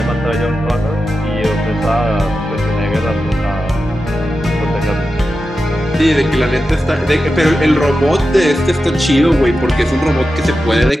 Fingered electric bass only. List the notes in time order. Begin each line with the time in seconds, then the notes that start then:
Already playing: C2
0.33 G1
0.70 G#1
1.08 G#1
1.45 G#1
1.83 G#1
2.58 G#1
2.95 F1
3.32 G#1
3.70 A#1
4.07 A#1
4.45 A#1
4.82 A#1
5.58 A#1
5.95 G1
6.32 G1
6.70 F1
7.06 F1
7.45 F1
7.83 F1
8.58 F1
8.95 C2
9.32 D2
9.70 D#2
10.07 D#2
10.45 D#2
10.83 D#2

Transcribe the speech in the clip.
a matar a John Connor y ofreza a Schwarzenegger a, a protegerlo. sí, de que la neta está. de pero el robot de este está chido, güey, porque es un robot que se puede de